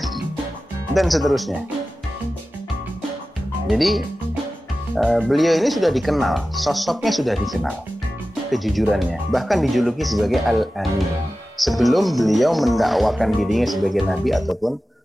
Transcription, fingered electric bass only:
0, 0, Header, 1, 3, 480
1, 0, Start_track
1, 0, Tempo, 665188
1, 747, Time_signature, 4, 2, 24, 8
1, 10473, End_track
2, 0, Start_track
2, 0, Title_t, "Fingered electric bass"
2, 0, Program_c, 0, 33
2, 158, Note_on_c, 0, 51, 95
2, 240, Note_off_c, 0, 51, 0
2, 275, Note_on_c, 0, 34, 100
2, 366, Note_off_c, 0, 34, 0
2, 515, Note_on_c, 0, 37, 78
2, 606, Note_off_c, 0, 37, 0
2, 643, Note_on_c, 0, 38, 74
2, 749, Note_off_c, 0, 38, 0
2, 749, Note_on_c, 0, 39, 113
2, 926, Note_off_c, 0, 39, 0
2, 1601, Note_on_c, 0, 37, 77
2, 1682, Note_off_c, 0, 37, 0
2, 1950, Note_on_c, 0, 34, 92
2, 2127, Note_off_c, 0, 34, 0
2, 2427, Note_on_c, 0, 37, 87
2, 2559, Note_off_c, 0, 37, 0
2, 2559, Note_on_c, 0, 38, 77
2, 2641, Note_off_c, 0, 38, 0
2, 2798, Note_on_c, 0, 39, 93
2, 2881, Note_off_c, 0, 39, 0
2, 3039, Note_on_c, 0, 39, 83
2, 3122, Note_off_c, 0, 39, 0
2, 3393, Note_on_c, 0, 37, 95
2, 3569, Note_off_c, 0, 37, 0
2, 3631, Note_on_c, 0, 34, 90
2, 3808, Note_off_c, 0, 34, 0
2, 4240, Note_on_c, 0, 31, 85
2, 4323, Note_off_c, 0, 31, 0
2, 4354, Note_on_c, 0, 37, 81
2, 4447, Note_off_c, 0, 37, 0
2, 4482, Note_on_c, 0, 38, 82
2, 4564, Note_off_c, 0, 38, 0
2, 4593, Note_on_c, 0, 39, 114
2, 4770, Note_off_c, 0, 39, 0
2, 5437, Note_on_c, 0, 37, 88
2, 5521, Note_off_c, 0, 37, 0
2, 5792, Note_on_c, 0, 34, 98
2, 5969, Note_off_c, 0, 34, 0
2, 6269, Note_on_c, 0, 37, 98
2, 6363, Note_off_c, 0, 37, 0
2, 6396, Note_on_c, 0, 38, 81
2, 6479, Note_off_c, 0, 38, 0
2, 6635, Note_on_c, 0, 39, 90
2, 6719, Note_off_c, 0, 39, 0
2, 6874, Note_on_c, 0, 39, 74
2, 6958, Note_off_c, 0, 39, 0
2, 7223, Note_on_c, 0, 39, 94
2, 7403, Note_off_c, 0, 39, 0
2, 7464, Note_on_c, 0, 39, 101
2, 7632, Note_off_c, 0, 39, 0
2, 7830, Note_on_c, 0, 39, 103
2, 7928, Note_off_c, 0, 39, 0
2, 7944, Note_on_c, 0, 39, 107
2, 8111, Note_off_c, 0, 39, 0
2, 8423, Note_on_c, 0, 39, 100
2, 8519, Note_off_c, 0, 39, 0
2, 8794, Note_on_c, 0, 51, 81
2, 8877, Note_off_c, 0, 51, 0
2, 9142, Note_on_c, 0, 34, 87
2, 9321, Note_off_c, 0, 34, 0
2, 9381, Note_on_c, 0, 37, 100
2, 9561, Note_off_c, 0, 37, 0
2, 9750, Note_on_c, 0, 39, 85
2, 9835, Note_off_c, 0, 39, 0
2, 10098, Note_on_c, 0, 43, 88
2, 10195, Note_off_c, 0, 43, 0
2, 10228, Note_on_c, 0, 38, 86
2, 10340, Note_off_c, 0, 38, 0
2, 10340, Note_on_c, 0, 39, 114
2, 10436, Note_off_c, 0, 39, 0
2, 10473, End_track
3, 0, Start_track
3, 0, Title_t, "Muted fingered electric bass strokes"
3, 1123, Note_on_c, 9, 29, 41
3, 1195, Note_off_c, 9, 29, 0
3, 1470, Note_on_c, 9, 29, 51
3, 1543, Note_off_c, 9, 29, 0
3, 1841, Note_on_c, 9, 29, 52
3, 1913, Note_off_c, 9, 29, 0
3, 4960, Note_on_c, 9, 29, 43
3, 5032, Note_off_c, 9, 29, 0
3, 5311, Note_on_c, 9, 29, 52
3, 5383, Note_off_c, 9, 29, 0
3, 5677, Note_on_c, 9, 29, 47
3, 5749, Note_off_c, 9, 29, 0
3, 8667, Note_on_c, 9, 29, 40
3, 8739, Note_off_c, 9, 29, 0
3, 9037, Note_on_c, 9, 29, 47
3, 9110, Note_off_c, 9, 29, 0
3, 10473, End_track
0, 0, End_of_file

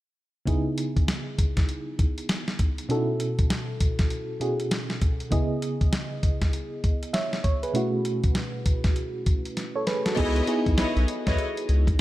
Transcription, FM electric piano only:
0, 0, Header, 1, 2, 480
1, 0, Start_track
1, 0, Key_signature, 4, "minor"
1, 0, Tempo, 606061
1, 375, Time_signature, 4, 2, 24, 8
1, 9505, End_track
2, 0, Start_track
2, 0, Title_t, "FM electric piano"
2, 0, Program_c, 0, 5
2, 361, Note_on_c, 0, 49, 64
2, 366, Note_on_c, 0, 59, 58
2, 373, Note_on_c, 0, 63, 63
2, 377, Note_on_c, 0, 64, 62
2, 381, Note_on_c, 0, 68, 73
2, 510, Control_c, 0, 64, 127
2, 2256, Note_off_c, 0, 49, 0
2, 2259, Note_off_c, 0, 59, 0
2, 2262, Note_off_c, 0, 63, 0
2, 2264, Note_off_c, 0, 64, 0
2, 2266, Note_off_c, 0, 68, 0
2, 2288, Note_on_c, 0, 47, 73
2, 2291, Note_on_c, 0, 61, 59
2, 2297, Note_on_c, 0, 63, 51
2, 2301, Note_on_c, 0, 66, 60
2, 2304, Control_c, 0, 64, 0
2, 2307, Note_on_c, 0, 69, 82
2, 2349, Note_on_c, 0, 64, 60
2, 2359, Note_off_c, 0, 63, 0
2, 2456, Control_c, 0, 64, 127
2, 3467, Note_off_c, 0, 47, 0
2, 3469, Note_off_c, 0, 61, 0
2, 3474, Note_off_c, 0, 66, 0
2, 3477, Note_off_c, 0, 69, 0
2, 3481, Note_off_c, 0, 64, 0
2, 3485, Note_on_c, 0, 47, 57
2, 3489, Note_on_c, 0, 61, 51
2, 3491, Note_on_c, 0, 64, 47
2, 3495, Note_on_c, 0, 66, 54
2, 3495, Note_on_c, 0, 68, 65
2, 4202, Note_on_c, 0, 49, 67
2, 4207, Note_off_c, 0, 64, 0
2, 4207, Note_on_c, 0, 59, 65
2, 4210, Note_off_c, 0, 47, 0
2, 4212, Note_off_c, 0, 61, 0
2, 4212, Note_on_c, 0, 75, 69
2, 4213, Note_off_c, 0, 68, 0
2, 4215, Note_off_c, 0, 66, 0
2, 4217, Note_on_c, 0, 64, 64
2, 4222, Note_on_c, 0, 68, 78
2, 4226, Control_c, 0, 64, 0
2, 4386, Control_c, 0, 64, 127
2, 5630, Note_off_c, 0, 68, 0
2, 5650, Note_on_c, 0, 76, 68
2, 5658, Note_on_c, 0, 73, 54
2, 5880, Note_off_c, 0, 76, 0
2, 5883, Note_off_c, 0, 73, 0
2, 5892, Note_on_c, 0, 73, 71
2, 6034, Note_off_c, 0, 73, 0
2, 6043, Note_on_c, 0, 71, 63
2, 6046, Note_on_c, 0, 68, 52
2, 6097, Note_off_c, 0, 49, 0
2, 6100, Note_off_c, 0, 59, 0
2, 6102, Note_off_c, 0, 75, 0
2, 6104, Note_off_c, 0, 64, 0
2, 6127, Note_on_c, 0, 47, 71
2, 6133, Note_on_c, 0, 57, 61
2, 6135, Note_on_c, 0, 61, 66
2, 6143, Note_on_c, 0, 64, 62
2, 6145, Control_c, 0, 64, 0
2, 6148, Note_on_c, 0, 66, 81
2, 6271, Note_off_c, 0, 71, 0
2, 6271, Control_c, 0, 64, 127
2, 6273, Note_off_c, 0, 68, 0
2, 7318, Note_off_c, 0, 66, 0
2, 7542, Note_off_c, 0, 47, 0
2, 7545, Note_off_c, 0, 57, 0
2, 7546, Note_off_c, 0, 61, 0
2, 7550, Note_off_c, 0, 64, 0
2, 7726, Note_on_c, 0, 73, 69
2, 7732, Note_on_c, 0, 69, 57
2, 7812, Note_off_c, 0, 73, 0
2, 7815, Note_off_c, 0, 69, 0
2, 7815, Note_on_c, 0, 71, 71
2, 7821, Note_on_c, 0, 68, 59
2, 7955, Note_off_c, 0, 71, 0
2, 7958, Note_off_c, 0, 68, 0
2, 7964, Note_on_c, 0, 69, 64
2, 7968, Note_on_c, 0, 66, 53
2, 8050, Note_on_c, 0, 59, 83
2, 8053, Note_on_c, 0, 63, 67
2, 8056, Note_on_c, 0, 64, 75
2, 8059, Note_on_c, 0, 68, 90
2, 8064, Control_c, 0, 64, 0
2, 8188, Control_c, 0, 64, 127
2, 8191, Note_off_c, 0, 69, 0
2, 8194, Note_off_c, 0, 66, 0
2, 8248, Note_off_c, 0, 59, 0
2, 8250, Note_off_c, 0, 63, 0
2, 8251, Note_off_c, 0, 64, 0
2, 8252, Note_off_c, 0, 68, 0
2, 8294, Note_on_c, 0, 59, 88
2, 8298, Note_on_c, 0, 63, 77
2, 8299, Note_on_c, 0, 64, 80
2, 8302, Note_on_c, 0, 68, 94
2, 9024, Note_off_c, 0, 59, 0
2, 9026, Note_off_c, 0, 63, 0
2, 9027, Note_off_c, 0, 64, 0
2, 9029, Note_off_c, 0, 68, 0
2, 9505, End_track
0, 0, End_of_file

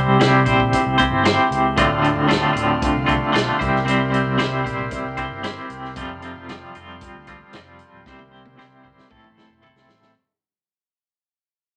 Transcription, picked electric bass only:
0, 0, Header, 1, 2, 480
1, 0, Start_track
1, 0, Tempo, 523104
1, 1633, Time_signature, 4, 2, 24, 8
1, 10794, End_track
2, 0, Start_track
2, 0, Title_t, "Picked electric bass"
2, 0, Program_c, 0, 34
2, 77, Note_on_c, 0, 36, 77
2, 424, Note_off_c, 0, 36, 0
2, 424, Note_on_c, 0, 34, 71
2, 648, Note_off_c, 0, 34, 0
2, 794, Note_on_c, 0, 36, 76
2, 1014, Note_off_c, 0, 36, 0
2, 1022, Note_on_c, 0, 31, 84
2, 1248, Note_off_c, 0, 31, 0
2, 1385, Note_on_c, 0, 37, 73
2, 1631, Note_on_c, 0, 26, 93
2, 1645, Note_off_c, 0, 37, 0
2, 1965, Note_off_c, 0, 26, 0
2, 1991, Note_on_c, 0, 26, 81
2, 2214, Note_off_c, 0, 26, 0
2, 2345, Note_on_c, 0, 26, 73
2, 2571, Note_off_c, 0, 26, 0
2, 2712, Note_on_c, 0, 36, 80
2, 2935, Note_off_c, 0, 36, 0
2, 3066, Note_on_c, 0, 35, 86
2, 3181, Note_off_c, 0, 35, 0
2, 3312, Note_on_c, 0, 36, 83
2, 3878, Note_off_c, 0, 36, 0
2, 3915, Note_on_c, 0, 36, 74
2, 4277, Note_off_c, 0, 36, 0
2, 4277, Note_on_c, 0, 34, 77
2, 4498, Note_off_c, 0, 34, 0
2, 4631, Note_on_c, 0, 36, 75
2, 4855, Note_off_c, 0, 36, 0
2, 4875, Note_on_c, 0, 31, 74
2, 5097, Note_off_c, 0, 31, 0
2, 5229, Note_on_c, 0, 36, 70
2, 5481, Note_on_c, 0, 29, 100
2, 5495, Note_off_c, 0, 36, 0
2, 5811, Note_off_c, 0, 29, 0
2, 5840, Note_on_c, 0, 29, 81
2, 6059, Note_off_c, 0, 29, 0
2, 6202, Note_on_c, 0, 29, 81
2, 6420, Note_off_c, 0, 29, 0
2, 6553, Note_on_c, 0, 38, 77
2, 6775, Note_off_c, 0, 38, 0
2, 6920, Note_on_c, 0, 29, 80
2, 7139, Note_off_c, 0, 29, 0
2, 7287, Note_on_c, 0, 26, 79
2, 7392, Note_off_c, 0, 26, 0
2, 7400, Note_on_c, 0, 36, 91
2, 7729, Note_off_c, 0, 36, 0
2, 7767, Note_on_c, 0, 36, 68
2, 8119, Note_on_c, 0, 31, 78
2, 8133, Note_off_c, 0, 36, 0
2, 8227, Note_off_c, 0, 31, 0
2, 8355, Note_on_c, 0, 33, 90
2, 8465, Note_off_c, 0, 33, 0
2, 8484, Note_on_c, 0, 33, 74
2, 8700, Note_off_c, 0, 33, 0
2, 8716, Note_on_c, 0, 28, 75
2, 8825, Note_off_c, 0, 28, 0
2, 8831, Note_on_c, 0, 36, 66
2, 9047, Note_off_c, 0, 36, 0
2, 9073, Note_on_c, 0, 33, 71
2, 9288, Note_off_c, 0, 33, 0
2, 10794, End_track
0, 0, End_of_file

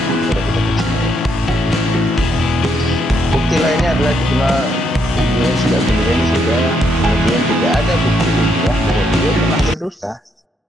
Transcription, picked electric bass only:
0, 0, Header, 1, 2, 480
1, 0, Start_track
1, 0, Key_signature, 4, "major"
1, 0, Tempo, 463679
1, 331, Time_signature, 4, 2, 24, 8
1, 10081, End_track
2, 0, Start_track
2, 0, Title_t, "Picked electric bass"
2, 0, Program_c, 0, 34
2, 334, Note_on_c, 0, 33, 88
2, 1131, Note_off_c, 0, 33, 0
2, 1298, Note_on_c, 0, 33, 90
2, 1495, Note_off_c, 0, 33, 0
2, 1532, Note_on_c, 0, 33, 78
2, 2130, Note_off_c, 0, 33, 0
2, 2252, Note_on_c, 0, 28, 86
2, 3049, Note_off_c, 0, 28, 0
2, 3206, Note_on_c, 0, 28, 82
2, 3408, Note_off_c, 0, 28, 0
2, 3449, Note_on_c, 0, 33, 80
2, 3650, Note_off_c, 0, 33, 0
2, 3928, Note_on_c, 0, 35, 85
2, 4725, Note_off_c, 0, 35, 0
2, 5129, Note_on_c, 0, 35, 91
2, 5329, Note_off_c, 0, 35, 0
2, 5368, Note_on_c, 0, 35, 82
2, 5966, Note_off_c, 0, 35, 0
2, 6093, Note_on_c, 0, 40, 89
2, 6887, Note_off_c, 0, 40, 0
2, 7055, Note_on_c, 0, 40, 84
2, 7252, Note_off_c, 0, 40, 0
2, 7294, Note_on_c, 0, 40, 81
2, 7491, Note_off_c, 0, 40, 0
2, 8008, Note_on_c, 0, 33, 88
2, 8804, Note_off_c, 0, 33, 0
2, 8966, Note_on_c, 0, 33, 99
2, 9166, Note_off_c, 0, 33, 0
2, 9209, Note_on_c, 0, 33, 80
2, 9806, Note_off_c, 0, 33, 0
2, 9926, Note_on_c, 0, 28, 89
2, 10081, Note_off_c, 0, 28, 0
2, 10081, End_track
0, 0, End_of_file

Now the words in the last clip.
pada kitab suci mereka. Bukti lainnya adalah dikenal kejujuran sejak beliau ini sudah kemudian tidak ada bukti ilmiah bahwa beliau pernah berdusta.